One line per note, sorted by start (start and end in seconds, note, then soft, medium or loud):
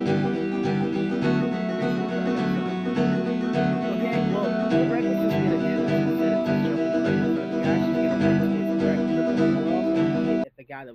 0.06 0.23 G2 medium
0.06 0.23 D3 medium
0.06 0.24 E3 medium
0.06 0.24 G3 medium
0.06 0.23 B3 loud
0.06 0.22 G4 loud
0.23 0.32 E3 soft
0.23 0.33 G3 soft
0.23 0.35 B3 medium
0.23 0.35 G4 medium
0.33 0.52 E3 medium
0.33 0.52 G3 medium
0.33 0.52 B3 medium
0.33 0.50 G4 medium
0.51 0.62 E3 medium
0.51 0.63 G3 medium
0.51 0.64 B3 medium
0.51 0.63 G4 medium
0.63 0.81 G2 medium
0.63 0.81 D3 medium
0.63 0.81 E3 medium
0.63 0.81 G3 medium
0.63 0.80 B3 medium
0.63 0.79 G4 loud
0.80 0.91 E3 soft
0.80 0.92 G3 medium
0.80 0.93 B3 medium
0.80 0.92 G4 medium
0.92 1.10 E3 medium
0.92 1.11 G3 medium
0.92 1.10 B3 medium
0.92 1.08 G4 medium
1.09 1.22 E3 medium
1.09 1.22 G3 medium
1.09 1.22 B3 medium
1.09 1.21 G4 medium
1.21 1.39 D3 medium
1.21 1.40 F#3 medium
1.21 1.40 A3 medium
1.21 1.40 B3 medium
1.21 1.38 F#4 medium
1.40 1.51 A3 soft
1.40 1.52 B3 medium
1.40 1.51 F#4 medium
1.51 1.69 F#3 medium
1.51 1.69 A3 medium
1.51 1.70 B3 medium
1.51 1.67 F#4 medium
1.69 1.80 A3 soft
1.69 1.80 B3 soft
1.69 1.80 F#4 medium
1.80 1.98 D3 medium
1.80 1.98 F#3 medium
1.80 1.99 A3 medium
1.80 1.97 B3 loud
1.80 1.95 F#4 medium
1.97 2.09 A3 soft
1.97 2.09 B3 medium
1.97 2.09 F#4 medium
2.08 2.26 F#3 medium
2.08 2.27 A3 medium
2.08 2.26 B3 medium
2.08 2.24 F#4 medium
2.25 2.36 A3 medium
2.25 2.37 B3 medium
2.25 2.38 F#4 medium
2.36 2.55 D3 medium
2.36 2.55 F#3 medium
2.36 2.56 A3 loud
2.36 2.55 B3 loud
2.36 2.53 F#4 loud
2.54 2.66 A3 soft
2.54 2.67 B3 medium
2.54 2.66 F#4 medium
2.66 2.84 F#3 medium
2.66 2.85 A3 medium
2.66 2.84 B3 medium
2.66 2.82 F#4 medium
2.83 2.95 A3 soft
2.83 2.95 B3 medium
2.83 2.96 F#4 medium
2.95 3.13 D3 medium
2.95 3.14 F#3 medium
2.95 3.14 A3 medium
2.95 3.13 B3 medium
2.95 3.10 F#4 medium
3.12 3.24 A3 medium
3.12 3.25 B3 medium
3.12 3.24 F#4 medium
3.24 3.42 F#3 medium
3.24 3.43 A3 medium
3.24 3.42 B3 medium
3.24 3.40 F#4 medium
3.41 3.53 A3 medium
3.41 3.53 B3 medium
3.41 3.54 F#4 medium
3.53 3.72 D3 medium
3.53 3.72 F#3 medium
3.53 3.72 A3 loud
3.53 3.71 B3 medium
3.53 3.70 F#4 loud
3.71 3.81 A3 soft
3.71 3.82 B3 medium
3.71 3.83 F#4 medium
3.81 4.00 F#3 medium
3.81 4.00 A3 medium
3.81 4.00 B3 medium
3.81 3.99 F#4 medium
4.00 4.12 A3 medium
4.00 4.12 B3 medium
4.00 4.12 F#4 medium
4.12 4.30 D3 medium
4.12 4.30 F#3 medium
4.12 4.31 A3 medium
4.12 4.30 B3 medium
4.12 4.28 F#4 medium
4.29 4.41 A3 soft
4.29 4.42 B3 medium
4.29 4.41 F#4 medium
4.41 4.59 F#3 medium
4.41 4.60 A3 medium
4.41 4.60 B3 medium
4.41 4.58 F#4 medium
4.59 4.70 A3 medium
4.59 4.70 B3 medium
4.59 4.71 F#4 medium
4.69 4.88 G2 medium
4.69 4.88 D3 medium
4.69 4.89 E3 loud
4.69 4.88 G3 medium
4.69 4.87 B3 medium
4.69 4.86 E4 loud
4.87 4.98 E3 soft
4.87 4.99 G3 soft
4.87 5.00 B3 soft
4.87 4.99 E4 medium
5.00 5.18 E3 medium
5.00 5.18 G3 medium
5.00 5.18 B3 medium
5.00 5.16 E4 medium
5.17 5.29 E3 soft
5.17 5.30 G3 soft
5.17 5.30 B3 soft
5.17 5.29 E4 medium
5.29 5.47 G2 medium
5.29 5.47 D3 medium
5.29 5.47 E3 loud
5.29 5.48 G3 medium
5.29 5.47 B3 medium
5.29 5.45 E4 loud
5.47 5.56 E3 soft
5.47 5.58 G3 medium
5.47 5.59 B3 medium
5.47 5.58 E4 medium
5.58 5.76 E3 medium
5.58 5.76 G3 medium
5.58 5.76 B3 medium
5.58 5.75 E4 medium
5.76 5.87 E3 medium
5.76 5.87 G3 medium
5.76 5.88 B3 medium
5.76 5.88 E4 medium
5.86 6.05 G2 medium
5.86 6.05 D3 medium
5.86 6.05 E3 medium
5.86 6.05 G3 medium
5.86 6.05 B3 loud
5.86 6.04 E4 loud
6.05 6.14 E3 soft
6.05 6.16 G3 medium
6.05 6.17 B3 medium
6.05 6.17 E4 medium
6.15 6.34 E3 medium
6.15 6.35 G3 medium
6.15 6.33 B3 medium
6.15 6.32 E4 medium
6.33 6.45 E3 medium
6.33 6.46 G3 soft
6.33 6.46 B3 soft
6.33 6.45 E4 medium
6.45 6.63 G2 medium
6.45 6.63 D3 medium
6.45 6.64 E3 medium
6.45 6.64 G3 medium
6.45 6.63 B3 medium
6.45 6.62 E4 medium
6.63 6.74 E3 soft
6.63 6.75 G3 medium
6.63 6.75 B3 medium
6.63 6.75 E4 medium
6.75 6.93 E3 medium
6.75 6.93 G3 medium
6.75 6.92 B3 medium
6.75 6.91 E4 medium
6.93 7.04 E3 medium
6.93 7.05 G3 medium
6.93 7.05 B3 medium
6.93 7.04 E4 medium
7.04 7.22 G2 medium
7.04 7.22 D3 medium
7.04 7.22 E3 medium
7.04 7.23 G3 medium
7.04 7.22 B3 medium
7.04 7.21 E4 medium
7.22 7.32 E3 soft
7.22 7.34 G3 soft
7.22 7.34 B3 medium
7.22 7.33 E4 medium
7.34 7.51 E3 medium
7.34 7.52 G3 medium
7.34 7.51 B3 medium
7.34 7.50 E4 medium
7.51 7.63 E3 soft
7.51 7.63 G3 medium
7.51 7.63 B3 medium
7.51 7.63 E4 medium
7.63 7.80 G2 medium
7.63 7.81 D3 medium
7.63 7.81 E3 medium
7.63 7.81 G3 medium
7.63 7.80 B3 loud
7.63 7.78 E4 medium
7.80 7.91 E3 medium
7.80 7.92 G3 medium
7.80 7.92 B3 medium
7.80 7.91 E4 medium
7.92 8.09 E3 medium
7.92 8.10 G3 medium
7.92 8.09 B3 medium
7.92 8.07 E4 medium
8.09 8.19 E3 soft
8.09 8.20 G3 medium
8.09 8.21 B3 medium
8.09 8.21 E4 medium
8.20 8.38 G2 loud
8.20 8.38 D3 medium
8.20 8.38 E3 medium
8.20 8.39 G3 medium
8.20 8.38 B3 medium
8.20 8.37 E4 loud
8.38 8.48 E3 soft
8.38 8.49 G3 medium
8.38 8.50 B3 medium
8.38 8.50 E4 medium
8.49 8.67 E3 medium
8.49 8.68 G3 medium
8.49 8.67 B3 medium
8.49 8.66 E4 medium
8.67 8.79 E3 soft
8.67 8.79 G3 medium
8.67 8.80 B3 soft
8.67 8.79 E4 medium
8.78 8.96 G2 medium
8.78 8.97 D3 medium
8.78 8.97 E3 medium
8.78 8.97 G3 medium
8.78 8.95 B3 medium
8.78 8.95 E4 medium
8.96 9.06 E3 soft
8.96 9.07 G3 medium
8.96 9.08 B3 medium
8.96 9.08 E4 medium
9.07 9.26 E3 medium
9.07 9.26 G3 medium
9.07 9.25 B3 medium
9.07 9.24 E4 medium
9.25 9.36 E3 medium
9.25 9.36 G3 medium
9.25 9.37 B3 medium
9.25 9.37 E4 medium
9.36 9.54 G2 medium
9.36 9.55 D3 medium
9.36 9.55 E3 loud
9.36 9.55 G3 medium
9.36 9.54 B3 loud
9.36 9.53 E4 medium
9.54 9.64 E3 soft
9.54 9.66 G3 soft
9.54 9.67 B3 soft
9.54 9.66 E4 medium
9.65 9.84 E3 medium
9.65 9.84 G3 medium
9.65 9.84 B3 medium
9.65 9.82 E4 medium
9.84 9.95 E3 soft
9.84 9.95 G3 medium
9.84 9.96 B3 medium
9.84 9.96 E4 medium
9.95 10.13 G2 medium
9.95 10.13 D3 medium
9.95 10.14 E3 medium
9.95 10.14 G3 medium
9.95 10.13 B3 medium
9.95 10.11 E4 medium
10.12 10.22 E3 soft
10.12 10.23 G3 medium
10.12 10.25 B3 medium
10.12 10.24 E4 medium
10.23 10.42 E3 medium
10.23 10.42 G3 medium
10.23 10.42 B3 medium
10.23 10.40 E4 medium